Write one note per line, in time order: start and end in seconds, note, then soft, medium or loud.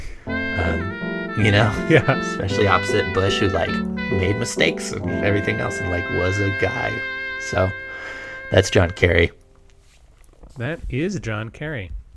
0.27 0.59 F2 medium
0.27 0.59 A3 medium
0.27 0.82 C5 medium
0.64 0.90 F3 soft
0.64 0.90 G3 soft
0.64 0.90 A3 soft
0.64 0.90 E4 medium
0.81 0.92 A4 medium
0.91 1.27 A#4 medium
1.01 1.27 F3 soft
1.01 1.27 G3 soft
1.01 1.27 A3 soft
1.01 1.27 E4 medium
1.27 1.41 A4 medium
1.39 1.71 C2 medium
1.39 1.65 G4 medium
1.64 2.03 F4 medium
1.75 2.01 F3 soft
1.75 2.01 G3 soft
1.75 2.01 A3 soft
1.75 2.01 E4 medium
2.01 2.38 A4 medium
2.12 2.38 F3 medium
2.12 2.38 G3 soft
2.12 2.38 A3 soft
2.12 2.39 E4 medium
2.50 2.82 G2 medium
2.50 2.82 B3 medium
2.50 3.16 B4 medium
2.87 3.14 G3 soft
2.87 3.14 A3 soft
2.87 3.14 B3 soft
2.87 3.15 F#4 medium
3.15 3.56 A4 medium
3.27 3.54 G3 soft
3.27 3.55 A3 soft
3.27 3.55 B3 soft
3.27 3.55 F#4 medium
3.54 3.67 G4 medium
3.67 4.04 D2 medium
3.67 4.04 F#3 medium
3.67 3.80 A4 medium
3.97 4.52 B4 medium
4.11 4.42 G3 soft
4.11 4.42 A3 soft
4.11 4.42 B3 soft
4.11 4.42 F#4 medium
4.56 4.90 G3 soft
4.56 4.91 A3 soft
4.56 4.91 B3 soft
4.56 4.91 F#4 medium
5.00 9.73 F2 medium
5.00 9.74 F3 medium
5.06 9.76 G3 medium
5.06 9.77 A3 medium
5.06 9.03 C5 medium
5.12 9.79 E4 medium
5.60 9.72 G4 soft
5.68 9.76 C5 soft
5.76 9.80 E5 soft
5.85 9.85 G5 soft
5.95 9.89 C6 soft
6.06 9.95 E6 soft
6.17 10.01 G6 soft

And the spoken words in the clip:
Um, you know, Yeah. especially opposite Bush, who like made mistakes and everything else, and like was a guy. So that's John Kerry. That is John Kerry.